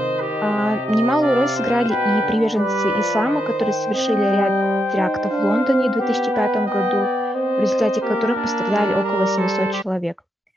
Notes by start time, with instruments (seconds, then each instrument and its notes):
Already playing: euphonium D#3, trumpet C5 D#5
0.20 trumpet G4
0.53 euphonium C3, trumpet D#5
0.87 trumpet D#5
1.21 trumpet D5 F5
1.56 trumpet C5
1.89 euphonium B2, trumpet B4 G5
2.23 euphonium D3
2.56 euphonium G3, trumpet B4 D5
2.90 euphonium F3
3.25 euphonium D#3, trumpet C5 D#5
3.60 trumpet G5
3.93 euphonium C4, trumpet D#5 G5
4.28 euphonium G3
4.62 trumpet C5
4.97 euphonium D#4
5.31 euphonium D4, trumpet F5
5.65 euphonium C4
5.99 euphonium B3, trumpet G4 G5
6.33 trumpet B4
6.66 euphonium B3, trumpet D#5 G5
7.01 trumpet D5
7.34 euphonium C4, trumpet C5 D#5
8.02 euphonium A#3, trumpet G4 A#4
8.36 trumpet D4
8.70 euphonium G3, trumpet A#4
9.04 trumpet A#4 D5
9.38 trumpet A4 C5
9.73 trumpet G4